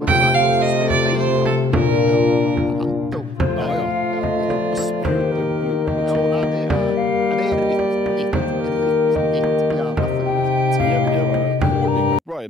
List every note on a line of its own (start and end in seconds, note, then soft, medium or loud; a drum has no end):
0.00 0.10 D3 medium
0.00 0.70 F3 medium
0.04 1.76 C3 medium
0.04 1.70 C3 medium
0.04 1.70 A3 medium
0.04 1.70 F4 medium
0.04 1.75 A4 medium
0.04 0.36 G5 loud
0.04 frame drum medium
0.08 1.70 F4 medium
0.35 0.63 F5 loud
0.61 0.90 D#5 loud
0.90 1.17 D5 medium
0.90 frame drum medium
1.18 1.45 C5 medium
1.46 1.54 A4 medium
1.46 frame drum medium
1.70 3.10 A#2 medium
1.70 3.42 A#2 medium
1.70 3.40 D4 medium
1.70 3.10 D4 medium
1.70 3.37 F4 soft
1.70 3.42 A#4 medium
1.70 frame drum medium
1.74 3.10 F4 medium
1.74 2.55 A#4 medium
2.57 frame drum medium
3.12 frame drum medium
3.36 5.07 F3 soft
3.36 5.01 F3 medium
3.36 5.01 A3 medium
3.36 5.05 C4 soft
3.36 5.06 F4 soft
3.36 5.06 A4 soft
3.36 3.66 C5 medium
3.36 frame drum medium
3.41 5.07 F4 medium
3.67 4.21 F5 medium
4.22 4.50 D#5 medium
4.22 frame drum soft
4.49 5.03 D5 medium
4.49 frame drum soft
4.78 frame drum soft
5.02 6.72 D#3 medium
5.02 6.71 D#3 medium
5.02 5.86 A#3 medium
5.02 5.83 G4 soft
5.02 5.86 G4 medium
5.02 5.85 A#4 soft
5.02 5.33 C5 medium
5.02 frame drum medium
5.32 5.89 A#4 medium
5.84 6.68 A#3 medium
5.84 6.65 G4 soft
5.84 6.68 G4 medium
5.84 6.67 A#4 soft
5.84 6.69 D#5 medium
5.84 frame drum medium
6.15 frame drum soft
6.43 frame drum medium
6.67 10.59 G3 soft
6.67 8.33 G3 medium
6.67 8.30 A#3 medium
6.67 8.29 G4 soft
6.67 8.30 G4 medium
6.67 8.31 A#4 soft
6.67 6.99 D5 medium
6.67 frame drum medium
6.97 7.53 F5 medium
7.52 7.77 D#5 medium
7.52 frame drum soft
7.78 8.32 D5 medium
7.78 frame drum soft
8.06 frame drum medium
8.31 10.00 D#3 medium
8.31 9.95 D#3 medium
8.31 9.14 A#3 medium
8.31 9.12 G4 soft
8.31 9.15 G4 medium
8.31 9.13 A#4 soft
8.31 8.62 C5 medium
8.31 frame drum medium
8.60 9.17 A#4 medium
9.13 9.96 A#3 medium
9.13 12.19 G4 soft
9.13 9.97 G4 medium
9.13 9.99 A#4 soft
9.13 9.70 D#5 medium
9.13 frame drum soft
9.44 frame drum medium
9.70 frame drum soft
9.96 10.81 C3 medium
9.96 11.64 C3 medium
9.96 11.63 D#4 soft
9.96 11.44 D#4 medium
9.96 11.58 G4 medium
9.96 11.63 C5 soft
9.96 10.23 D#5 medium
9.96 frame drum medium
10.25 10.78 G5 medium
10.79 11.64 A2 medium
10.79 11.44 A2 medium
10.79 11.05 F5 medium
10.79 frame drum soft
11.06 11.60 D#5 medium
11.06 frame drum soft
11.34 frame drum medium
11.59 12.19 G2 medium
11.59 12.19 D4 medium
11.59 12.19 G4 medium
11.59 12.19 A#4 soft
11.59 11.90 G5 medium
11.59 frame drum medium
11.88 12.19 A#5 medium